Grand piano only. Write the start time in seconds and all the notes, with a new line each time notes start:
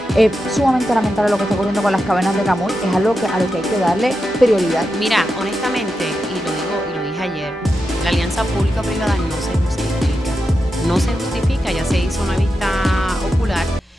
0.09 G3 B3 D4 G4
0.44 G3 B3 D4 G4
0.80 G3 B3 D4 A4
1.03 G3 B3 D4 G4
1.39 G3 B3 D4 G4
1.74 G3 B3 D4 A4
1.98 G3 B3 D4 G4
2.33 G3 B3 D4 G4
2.69 G3 B3 D4 A4
2.92 G3 B3 D4 G4
3.28 G3 B3 D4 G4
3.63 G3 B3 D4 A4
3.87 G3 B3 D4 G4
4.22 G3 B3 D4 G4
4.34 G3 B3 D4 G4
4.69 G3 B3 D4 G4
4.81 G3 B3 D4 G4
5.17 G3 B3 D4 G4
5.28 G3 B3 D4 G4
5.64 G3 B3 D4 G4
5.76 G3 B3 D4 G4
5.99 G3 B3 D4 G4
6.23 G3 B3 D4 G4
6.47 G3 B3 D4 G4
6.70 G3 B3 D4 G4
6.94 G3 B3 D4 G4
7.17 G3 B3 D4 G4
7.41 G3 B3 D4 G4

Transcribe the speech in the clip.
es sumamente lamentable lo que está ocurriendo con las cavernas de Camuy, es algo que, a lo que hay que darle prioridad. Mira, honestamente, y lo digo y lo dije ayer, la alianza público-privada no se justifica. No se justifica, ya se hizo una vista ocular